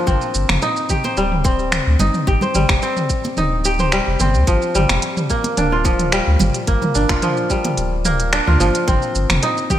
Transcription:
Already playing: F3 G3 A#3 D4 F4
0.07 G1 C4, kick, mid tom, shaker
0.22 shaker
0.34 G1, shaker
0.49 F1, finger snap, mid tom, muted conga, shaker
0.62 D#4, shaker
0.76 shaker
0.89 G4, kick, mid tom, shaker
1.04 C5, muted conga, shaker
1.17 D1 G3, shaker
1.32 mid tom
1.45 C4, kick, shaker
1.59 shaker
1.72 finger snap, mid tom, shaker
1.87 D2
1.99 G1 D#4, muted conga, low conga, shaker
2.14 mid tom, shaker
2.27 G1 G4, kick, shaker
2.41 C5, low conga, shaker
2.55 G1 G3, mid tom, shaker
2.69 F1, finger snap, kick, muted conga, shaker
2.82 C4, shaker
2.97 mid tom, shaker
3.10 kick, shaker
3.24 muted conga, shaker
3.37 D1 D#4, mid tom, shaker
3.65 G4, shaker
3.79 C5, mid tom, shaker
3.92 G3, finger snap, shaker
4.07 F1
4.20 G1 C4, mid tom, high conga, shaker
4.34 D2, shaker
4.47 G1 F3, kick, closed hi-hat, shaker
4.62 shaker
4.75 G1 G3, mid tom, shaker
4.89 F1, finger snap, closed hi-hat, muted conga, shaker
5.02 closed hi-hat, shaker
5.17 mid tom, shaker
5.30 A#3, kick, shaker
5.44 closed hi-hat, muted conga, shaker
5.57 D1 D4, closed hi-hat, mid tom, shaker
5.72 F4
5.85 F3, kick, shaker
5.99 closed hi-hat, mid tom, shaker
6.12 G3, finger snap, closed hi-hat, shaker
6.27 D2
6.39 G1, mid tom, muted conga, low conga, shaker
6.54 closed hi-hat, shaker
6.67 G1 A#3, kick, closed hi-hat, shaker
6.82 mid tom, low conga, shaker
6.95 G1 D4, shaker
7.09 F1 F4, finger snap, kick, closed hi-hat, muted conga, shaker
7.22 F3, closed hi-hat, mid tom, shaker
7.37 shaker
7.50 G3, kick, shaker
7.65 closed hi-hat, mid tom, muted conga, shaker
7.77 D1, closed hi-hat, shaker
8.05 A#3, mid tom, shaker
8.20 closed hi-hat, shaker
8.33 D4, finger snap, closed hi-hat, shaker
8.47 D2 F4, mid tom
8.60 G1 F3, high conga, shaker
8.75 closed hi-hat, shaker
8.88 G1 C4, kick, closed hi-hat, mid tom, shaker
9.02 shaker
9.15 G1, shaker
9.30 F1, finger snap, closed hi-hat, mid tom, muted conga, shaker
9.43 D#4, closed hi-hat, shaker
9.57 shaker
9.70 G4, kick, mid tom, shaker

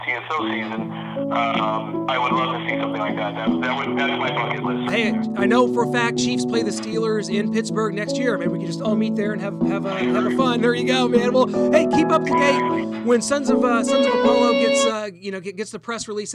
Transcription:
0.39 A2
0.77 E3
1.15 C#4
1.55 E3
1.93 E4
2.30 E3
2.70 C#4
3.08 E3
3.46 E2
3.86 B2
4.24 D3
4.62 B2
5.00 A3
5.38 B2
5.78 D3
6.16 B2
6.54 A2
6.92 E3
7.30 A3
7.69 E3
8.07 C#4
8.45 E3
8.85 A3
9.23 E3
9.61 E2
10.00 B2
10.38 E3
10.77 B2
11.15 G#3
11.54 B2 D5
11.73 E5
11.93 E3 G#5
12.31 B2 B5
12.69 A2
13.47 B3 C#4 A4
13.89 C#5
14.07 B4
14.23 B3 C#4 A4 C#5

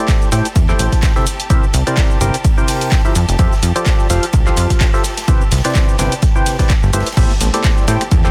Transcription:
Already playing: A3 E4 G4 A4 C5 D5 A5
0.08 kick, snare, clap, closed hi-hat, ride, shaker
0.22 shaker
0.32 A2 A3 E4 G4 A4 C5 G5, snare, open hi-hat, ride, shaker
0.45 closed hi-hat, shaker
0.56 E2, kick, closed hi-hat, ride, shaker
0.69 A3 E4 G4 A4 C5 G5, clap, shaker
0.79 A1, open hi-hat, ride, shaker
0.92 kick, snare, closed hi-hat, shaker
1.02 kick, snare, clap, closed hi-hat, ride, shaker
1.16 C3 E4 G4 A4 C5 E5, snare, shaker
1.27 open hi-hat, ride, shaker
1.40 closed hi-hat, shaker
1.50 C3 E4 G4 A#4 C5 E5, kick, closed hi-hat, ride, shaker
1.63 shaker
1.73 C2, open hi-hat, ride, shaker
1.87 C3 E4 G4 A#4 C5 D5, closed hi-hat, shaker
1.97 kick, snare, clap, closed hi-hat, ride, shaker
2.11 shaker
2.21 G1 C3 E4 G4 A#4 C5 G5, open hi-hat, ride, shaker
2.34 closed hi-hat, shaker
2.45 kick, closed hi-hat, ride, shaker
2.58 C3 E4 G4 A#4 C5 G5, shaker
2.67 open hi-hat, shaker
2.81 closed hi-hat, shaker
2.91 kick, snare, clap, closed hi-hat, ride, shaker
3.05 F3 E4 G4 A#4 C5 E5, ride, shaker
3.15 F2, open hi-hat, ride, shaker
3.29 F1, snare, closed hi-hat, shaker
3.39 F2 F3 F4 G4 A4 C5 E5, kick, closed hi-hat, ride, shaker
3.52 snare, shaker
3.63 F2, open hi-hat, ride, shaker
3.76 F3 F4 G4 A4 C5 D5, closed hi-hat, shaker
3.86 kick, snare, clap, closed hi-hat, ride, shaker
4.00 shaker
4.09 F1 F3 F4 G4 A4 C5 F5, snare, open hi-hat, ride, shaker
4.23 closed hi-hat, shaker
4.33 C2, kick, closed hi-hat, ride, shaker
4.46 F3 F4 G4 A4 C5 F5, clap, shaker
4.56 F2, open hi-hat, ride, shaker
4.70 kick, snare, closed hi-hat, shaker
4.80 kick, snare, clap, closed hi-hat, ride, shaker
4.94 F4 G4 A4 C5 E5, snare, shaker
5.04 snare, open hi-hat, ride, shaker
5.17 snare, closed hi-hat, ride, shaker
5.28 C3 E4 G4 B4 C5 E5, kick, closed hi-hat, ride, shaker
5.41 shaker
5.51 C2, snare, open hi-hat, ride, shaker
5.58 snare, ride
5.64 C3 E4 G4 B4 C5 D5, snare, closed hi-hat, ride, shaker
5.70 snare, ride
5.75 kick, snare, clap, closed hi-hat, ride, shaker
5.89 shaker
5.98 G1 C3 E4 G4 B4 C5 G5, snare, clap, open hi-hat, ride, shaker
6.12 closed hi-hat, shaker
6.22 kick, snare, closed hi-hat, ride, shaker
6.36 C3 E4 G4 B4 C5 G5, shaker
6.46 snare, open hi-hat, ride, shaker
6.59 C3 E4 G4 B4 C5 D5, kick, snare, closed hi-hat, ride, shaker
6.69 kick, snare, clap, closed hi-hat, ride, shaker
6.83 G1, ride, shaker
6.93 A3 E4 G4 B4 C5 E5, open hi-hat, ride, shaker
7.00 snare, ride
7.06 snare, closed hi-hat, ride, shaker
7.12 snare, ride
7.17 A1 A3 E4 G4 A4 C5 E5 A5, kick, closed hi-hat, ride, crash, downlifter, shaker
7.30 snare, shaker
7.41 A1, open hi-hat, ride, shaker
7.54 A3 E4 G4 A4 C5 D5, closed hi-hat, shaker
7.64 kick, snare, clap, closed hi-hat, ride, shaker
7.77 shaker
7.87 A2 A3 E4 G4 A4 C5 G5, finger snap, snare, open hi-hat, ride, shaker
8.01 finger snap, closed hi-hat, shaker
8.11 E2, kick, closed hi-hat, ride, shaker
8.25 A3 E4 G4 A4 C5 G5, clap, shaker

